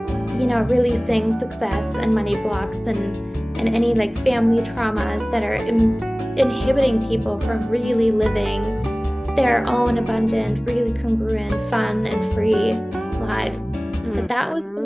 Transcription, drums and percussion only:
0.07 kick soft
0.07 closed hi-hat medium
0.07 shaker medium
0.27 cross-stick soft
0.27 closed hi-hat soft
0.27 shaker soft
0.48 closed hi-hat soft
0.68 kick soft
0.68 closed hi-hat soft
0.68 shaker medium
0.89 kick medium
0.89 cross-stick medium
0.89 closed hi-hat medium
0.89 shaker medium
1.10 closed hi-hat soft
1.10 shaker soft
1.30 closed hi-hat soft
1.50 kick soft
1.50 closed hi-hat soft
1.50 shaker medium
1.71 kick soft
1.71 cross-stick medium
1.71 closed hi-hat soft
1.71 shaker medium
1.91 closed hi-hat soft
1.91 shaker soft
2.11 closed hi-hat soft
2.11 shaker soft
2.32 kick soft
2.32 cross-stick medium
2.32 closed hi-hat soft
2.32 shaker medium
2.52 kick medium
2.52 closed hi-hat soft
2.52 shaker medium
2.73 closed hi-hat soft
2.73 shaker soft
2.93 cross-stick medium
2.93 closed hi-hat soft
2.93 shaker soft
3.13 kick soft
3.13 closed hi-hat soft
3.13 shaker medium
3.34 kick medium
3.34 closed hi-hat soft
3.34 shaker medium
3.55 cross-stick medium
3.55 closed hi-hat soft
3.55 shaker soft
3.75 closed hi-hat soft
3.75 shaker medium
3.95 kick soft
3.95 closed hi-hat soft
3.95 shaker medium
4.15 kick medium
4.15 cross-stick medium
4.15 closed hi-hat medium
4.15 shaker medium
4.35 closed hi-hat soft
4.35 shaker soft
4.56 closed hi-hat soft
4.56 shaker soft
4.77 kick soft
4.77 closed hi-hat soft
4.77 shaker medium
4.97 kick medium
4.97 cross-stick soft
4.97 closed hi-hat soft
4.97 shaker medium
5.17 closed hi-hat soft
5.17 shaker soft
5.38 closed hi-hat soft
5.38 shaker soft
5.58 kick soft
5.58 cross-stick medium
5.58 closed hi-hat soft
5.58 shaker medium
5.79 kick medium
5.79 closed hi-hat medium
5.79 shaker medium
5.99 closed hi-hat soft
5.99 shaker soft
6.19 cross-stick soft
6.19 closed hi-hat soft
6.40 kick soft
6.40 closed hi-hat soft
6.40 shaker medium
6.60 kick medium
6.60 closed hi-hat medium
6.60 shaker medium
6.80 cross-stick medium
6.80 closed hi-hat soft
6.80 shaker soft
7.01 closed hi-hat soft
7.01 shaker soft
7.20 kick soft
7.20 closed hi-hat soft
7.20 shaker medium
7.41 kick medium
7.41 cross-stick medium
7.41 closed hi-hat medium
7.41 shaker medium
7.61 closed hi-hat soft
7.61 shaker soft
7.81 closed hi-hat soft
7.81 shaker soft
8.02 kick soft
8.02 closed hi-hat soft
8.02 shaker medium
8.22 kick soft
8.22 cross-stick medium
8.22 closed hi-hat medium
8.22 shaker medium
8.43 closed hi-hat soft
8.43 shaker soft
8.63 closed hi-hat soft
8.63 shaker soft
8.84 kick soft
8.84 cross-stick medium
8.84 closed hi-hat soft
8.84 shaker medium
9.04 kick medium
9.04 closed hi-hat medium
9.04 shaker medium
9.25 closed hi-hat soft
9.25 shaker soft
9.45 cross-stick soft
9.45 closed hi-hat soft
9.66 kick soft
9.66 closed hi-hat soft
9.66 shaker medium
9.86 kick soft
9.86 closed hi-hat soft
9.86 shaker medium
10.06 cross-stick medium
10.06 closed hi-hat soft
10.06 shaker soft
10.27 closed hi-hat soft
10.47 kick soft
10.47 closed hi-hat soft
10.47 shaker medium
10.67 kick medium
10.67 cross-stick medium
10.67 closed hi-hat medium
10.67 shaker medium
10.88 closed hi-hat soft
10.88 shaker soft
11.08 closed hi-hat soft
11.08 shaker medium
11.29 kick soft
11.29 closed hi-hat soft
11.29 shaker medium
11.49 kick soft
11.49 cross-stick medium
11.49 closed hi-hat medium
11.49 shaker medium
11.69 closed hi-hat soft
11.69 shaker soft
11.90 closed hi-hat soft
12.10 kick soft
12.10 cross-stick medium
12.10 closed hi-hat soft
12.10 shaker medium
12.31 kick medium
12.31 closed hi-hat soft
12.31 shaker medium
12.51 closed hi-hat soft
12.51 shaker soft
12.71 cross-stick soft
12.71 closed hi-hat soft
12.71 shaker soft
12.92 kick soft
12.92 closed hi-hat soft
12.92 shaker medium
13.12 kick medium
13.12 closed hi-hat medium
13.12 shaker medium
13.32 cross-stick medium
13.32 closed hi-hat soft
13.32 shaker soft
13.53 closed hi-hat soft
13.73 kick soft
13.73 closed hi-hat soft
13.73 shaker medium
13.93 kick medium
13.93 cross-stick medium
13.93 closed hi-hat medium
13.93 shaker medium
14.14 closed hi-hat soft
14.14 shaker soft

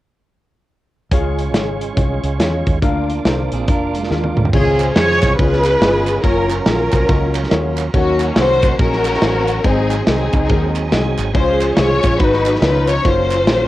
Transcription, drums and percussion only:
1.11 kick loud
1.11 closed hi-hat medium
1.39 closed hi-hat medium
1.54 snare loud
1.54 closed hi-hat medium
1.81 closed hi-hat medium
1.97 kick loud
1.97 closed hi-hat medium
2.24 closed hi-hat medium
2.40 snare medium
2.40 closed hi-hat medium
2.67 kick medium
2.67 closed hi-hat medium
2.82 kick loud
2.82 closed hi-hat medium
3.10 closed hi-hat medium
3.25 snare loud
3.25 closed hi-hat medium
3.52 closed hi-hat medium
3.68 kick loud
3.68 closed hi-hat medium
3.95 closed hi-hat medium
4.03 snare soft
4.11 snare soft
4.24 high tom medium
4.37 mid tom medium
4.45 floor tom medium
4.53 kick loud
4.53 crash medium
4.80 clap loud
4.80 ride bell medium
4.96 snare loud
4.96 ride bell medium
5.23 kick medium
5.23 clap loud
5.23 ride bell medium
5.39 kick loud
5.39 ride bell medium
5.52 snare soft
5.64 clap medium
5.64 ride bell medium
5.82 snare loud
5.82 ride bell medium
6.07 clap medium
6.07 ride bell medium
6.24 kick loud
6.24 ride bell medium
6.50 clap loud
6.50 ride bell medium
6.66 snare loud
6.66 ride bell medium
6.92 kick loud
6.92 clap loud
6.92 ride bell medium
7.09 kick loud
7.09 ride bell medium
7.35 clap medium
7.35 ride bell medium
7.43 snare soft
7.51 snare loud
7.51 ride bell medium
7.78 clap loud
7.78 ride bell medium
7.94 kick loud
7.94 ride bell medium
8.20 clap loud
8.20 ride bell medium
8.36 snare loud
8.36 ride bell medium
8.63 kick loud
8.63 clap loud
8.63 ride bell medium
8.79 kick loud
8.79 ride bell medium
8.92 snare soft
9.05 clap loud
9.05 ride bell medium
9.14 snare soft
9.22 snare loud
9.22 ride bell medium
9.48 clap medium
9.48 ride bell medium
9.64 kick loud
9.64 ride bell medium
9.91 clap loud
9.91 ride bell medium
10.07 snare loud
10.07 ride bell medium
10.33 kick loud
10.33 clap loud
10.33 ride bell medium
10.49 kick loud
10.49 ride bell medium
10.76 clap medium
10.76 ride bell medium
10.92 snare medium
10.92 ride bell medium
11.18 clap loud
11.18 ride bell medium
11.35 kick loud
11.35 ride bell medium
11.61 clap loud
11.61 ride bell medium
11.76 snare loud
11.76 ride bell medium
12.04 kick loud
12.04 clap loud
12.04 ride bell medium
12.19 kick loud
12.19 ride bell medium
12.33 snare soft
12.46 clap loud
12.46 ride bell medium
12.55 snare soft
12.62 snare loud
12.62 ride bell medium
12.88 clap loud
12.88 ride bell medium
13.05 kick loud
13.05 ride bell medium
13.31 clap loud
13.31 ride bell medium
13.47 snare loud
13.47 ride bell medium

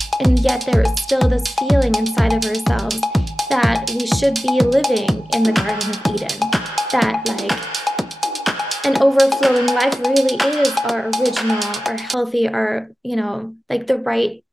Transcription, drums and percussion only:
0.00 open hi-hat medium
0.13 closed hi-hat soft
0.13 low woodblock soft
0.25 kick loud
0.25 closed hi-hat soft
0.37 closed hi-hat soft
0.49 open hi-hat loud
0.49 low woodblock medium
0.61 closed hi-hat soft
0.73 kick loud
0.73 closed hi-hat soft
0.85 closed hi-hat soft
0.85 low woodblock medium
0.97 open hi-hat loud
1.09 closed hi-hat soft
1.21 kick loud
1.21 closed hi-hat soft
1.21 low woodblock medium
1.46 open hi-hat loud
1.58 closed hi-hat soft
1.58 low woodblock medium
1.70 kick loud
1.70 closed hi-hat soft
1.82 closed hi-hat soft
1.94 open hi-hat medium
1.94 low woodblock medium
2.06 closed hi-hat soft
2.18 kick loud
2.18 closed hi-hat soft
2.30 closed hi-hat soft
2.30 low woodblock medium
2.42 open hi-hat loud
2.55 closed hi-hat soft
2.66 kick loud
2.66 closed hi-hat soft
2.66 low woodblock medium
2.79 closed hi-hat soft
2.91 open hi-hat medium
3.03 closed hi-hat soft
3.03 low woodblock medium
3.15 kick loud
3.15 closed hi-hat soft
3.27 closed hi-hat soft
3.39 open hi-hat loud
3.39 low woodblock medium
3.51 closed hi-hat soft
3.63 kick loud
3.63 closed hi-hat soft
3.76 closed hi-hat soft
3.76 low woodblock medium
3.87 open hi-hat medium
4.00 closed hi-hat soft
4.12 kick loud
4.12 closed hi-hat soft
4.12 low woodblock medium
4.24 closed hi-hat soft
4.36 open hi-hat loud
4.48 closed hi-hat soft
4.48 low woodblock medium
4.60 kick loud
4.60 closed hi-hat soft
4.72 closed hi-hat soft
4.84 open hi-hat medium
4.84 low woodblock medium
4.96 closed hi-hat soft
5.08 kick loud
5.08 closed hi-hat soft
5.33 open hi-hat loud
5.33 low woodblock medium
5.45 closed hi-hat soft
5.45 mid tom medium
5.57 kick loud
5.57 clap loud
5.57 closed hi-hat soft
5.69 closed hi-hat soft
5.69 low woodblock medium
5.81 open hi-hat medium
5.93 closed hi-hat soft
6.05 kick loud
6.05 closed hi-hat soft
6.05 low woodblock medium
6.18 closed hi-hat soft
6.29 open hi-hat loud
6.42 closed hi-hat soft
6.42 low woodblock medium
6.54 kick loud
6.54 clap loud
6.54 closed hi-hat soft
6.66 closed hi-hat soft
6.78 open hi-hat medium
6.78 low woodblock medium
6.90 closed hi-hat soft
7.02 kick loud
7.02 closed hi-hat soft
7.14 low woodblock medium
7.26 mid tom medium
7.26 open hi-hat loud
7.38 closed hi-hat soft
7.38 mid tom medium
7.50 kick loud
7.50 clap loud
7.50 closed hi-hat soft
7.50 low woodblock medium
7.63 closed hi-hat soft
7.75 open hi-hat medium
7.87 closed hi-hat soft
7.87 low woodblock medium
7.99 kick loud
7.99 closed hi-hat soft
8.11 closed hi-hat soft
8.23 mid tom medium
8.23 open hi-hat loud
8.23 low woodblock medium
8.35 closed hi-hat soft
8.47 kick loud
8.47 clap loud
8.47 closed hi-hat soft
8.59 closed hi-hat soft
8.59 low woodblock medium
8.71 open hi-hat medium
8.84 closed hi-hat soft
8.96 kick loud
8.96 closed hi-hat soft
8.96 low woodblock medium
9.20 open hi-hat loud
9.32 closed hi-hat soft
9.32 mid tom medium
9.32 low woodblock medium
9.44 kick loud
9.44 clap loud
9.44 closed hi-hat soft
9.56 closed hi-hat soft
9.68 open hi-hat medium
9.68 low woodblock soft
9.80 closed hi-hat soft
9.92 kick loud
9.92 closed hi-hat soft
10.05 closed hi-hat soft
10.05 low woodblock medium
10.16 open hi-hat loud
10.29 closed hi-hat soft
10.41 kick loud
10.41 clap loud
10.41 closed hi-hat soft
10.41 low woodblock medium
10.53 closed hi-hat soft
10.65 open hi-hat medium
10.77 closed hi-hat soft
10.77 low woodblock medium
10.89 kick loud
10.89 closed hi-hat soft
11.13 mid tom medium
11.13 open hi-hat loud
11.13 low woodblock medium
11.26 closed hi-hat soft
11.26 mid tom medium
11.37 kick loud
11.37 clap loud
11.37 closed hi-hat soft
11.50 closed hi-hat soft
11.50 low woodblock medium
11.62 open hi-hat medium
11.74 closed hi-hat soft
11.86 kick loud
11.86 closed hi-hat soft
11.86 low woodblock soft
11.98 closed hi-hat soft
12.10 mid tom medium
12.10 open hi-hat loud

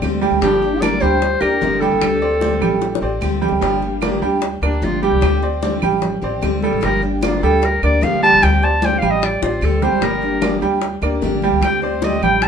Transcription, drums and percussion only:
0.02 high bongo soft
0.02 low bongo medium
0.02 high conga medium
0.02 claves medium
0.23 high conga medium
0.42 high bongo medium
0.42 high conga soft
0.62 high bongo soft
0.62 high conga soft
0.82 high bongo medium
0.82 high conga loud
0.82 claves medium
1.02 high bongo soft
1.02 high conga soft
1.22 high bongo medium
1.22 high conga soft
1.42 high bongo soft
1.42 high conga soft
1.42 claves medium
1.62 high bongo soft
1.62 low bongo medium
1.62 high conga medium
1.82 high conga medium
2.02 high bongo medium
2.02 high conga soft
2.02 claves medium
2.22 high bongo soft
2.22 high conga soft
2.41 high bongo medium
2.41 high conga medium
2.62 high bongo soft
2.62 high conga soft
2.62 low conga medium
2.62 claves medium
2.82 high bongo medium
2.82 high conga soft
2.95 high bongo medium
3.02 high conga soft
3.22 high conga medium
3.22 claves medium
3.42 low conga medium
3.49 low bongo medium
3.62 high bongo medium
3.62 high conga soft
3.82 high bongo soft
3.82 high conga soft
4.02 high bongo medium
4.02 high conga loud
4.02 claves medium
4.22 high bongo soft
4.22 high conga soft
4.42 high bongo medium
4.42 high conga soft
4.63 high bongo soft
4.63 high conga soft
4.63 claves medium
4.83 high bongo soft
4.83 low bongo medium
4.83 high conga medium
5.03 high conga medium
5.22 high bongo medium
5.22 high conga soft
5.22 claves medium
5.43 high bongo soft
5.43 high conga soft
5.63 high bongo medium
5.63 high conga medium
5.82 high bongo soft
5.82 high conga soft
5.82 low conga medium
5.82 claves medium
6.02 high bongo medium
6.02 high conga soft
6.02 low conga medium
6.22 high bongo soft
6.22 high conga soft
6.43 high bongo soft
6.43 low bongo medium
6.43 high conga medium
6.43 claves medium
6.63 high conga medium
6.83 high bongo medium
6.83 high conga soft
7.02 high bongo soft
7.02 high conga soft
7.23 high bongo medium
7.23 high conga loud
7.23 claves medium
7.43 high bongo soft
7.43 high conga soft
7.63 high bongo medium
7.63 high conga soft
7.83 high bongo soft
7.83 high conga soft
7.83 claves medium
8.02 high bongo soft
8.02 low bongo medium
8.02 high conga medium
8.43 high bongo medium
8.43 high conga soft
8.43 claves medium
8.62 high bongo soft
8.62 high conga soft
8.82 high bongo medium
8.82 high conga medium
9.02 high bongo soft
9.02 high conga soft
9.02 low conga medium
9.02 claves medium
9.23 high bongo medium
9.23 high conga soft
9.43 high bongo medium
9.43 high conga soft
9.62 high conga medium
9.62 claves medium
9.82 low bongo medium
9.82 high conga medium
10.02 high bongo medium
10.02 high conga soft
10.23 high bongo soft
10.23 high conga soft
10.42 high bongo medium
10.42 high conga loud
10.42 claves medium
10.62 high bongo soft
10.62 high conga soft
10.82 high bongo medium
10.82 high conga soft
11.02 high bongo soft
11.02 high conga soft
11.02 claves medium
11.22 high bongo soft
11.22 low bongo medium
11.22 high conga medium
11.42 high conga medium
11.63 high bongo medium
11.63 high conga soft
11.63 claves medium
11.82 high bongo soft
11.82 high conga soft
12.02 high bongo medium
12.02 high conga loud
12.22 high bongo soft
12.22 high conga soft
12.22 low conga medium
12.22 claves medium
12.42 high bongo medium
12.42 high conga soft

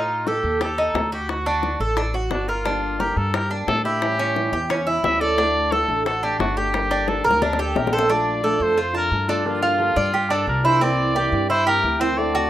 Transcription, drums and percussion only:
0.27 high bongo medium
0.61 high bongo medium
0.95 high bongo medium
0.95 low bongo medium
1.29 high bongo medium
1.46 high bongo soft
1.63 high bongo soft
1.97 high bongo medium
2.14 high bongo soft
2.31 high bongo medium
2.31 low bongo medium
2.48 high bongo soft
2.66 high bongo medium
3.00 high bongo soft
3.34 high bongo medium
3.68 high bongo medium
3.68 low bongo medium
4.02 high bongo medium
4.19 high bongo soft
4.36 high bongo soft
4.70 high bongo medium
4.87 high bongo soft
5.04 high bongo medium
5.04 low bongo medium
5.21 high bongo soft
5.38 high bongo medium
5.72 high bongo soft
6.06 high bongo medium
6.40 high bongo medium
6.40 low bongo medium
6.74 high bongo medium
6.91 high bongo soft
7.08 high bongo medium
7.31 high bongo medium
7.42 low bongo medium
7.53 low bongo medium
7.76 low bongo medium
7.87 low bongo medium
7.98 low bongo medium

